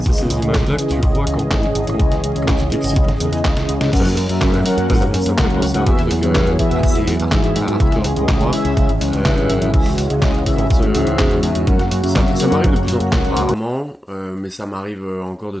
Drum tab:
CC |----------------|----------------|x---------------|----------------|
HH |xxxxxxxxxxxxxxxx|xxxxxxxxxxxxxxxx|xxoxxxoxxxoxxxox|xxoxxxoxxxoxxxox|
CP |----x-------x---|----x-------x---|----x-------x---|----x-------x---|
SD |-o--o-------o---|-o--o----o--oo-o|-o--o-------o---|-o--o-------o---|
BD |o---o---o---o---|o---o---o---o---|o---o---o---o---|o---o-o-o---o---|

CC |----------------|----------------|----------------|
HH |xxoxxxoxxxoxxxox|xxoxxxoxxxoxxxox|xxoxxxoxxxoxxxox|
CP |----x-------x---|----x-------x---|----x-------x---|
SD |-o--o-------o---|-o--o-------o---|-o--o-------o---|
BD |o---o---o---o---|o---o-o-o---o---|o---o---o---o---|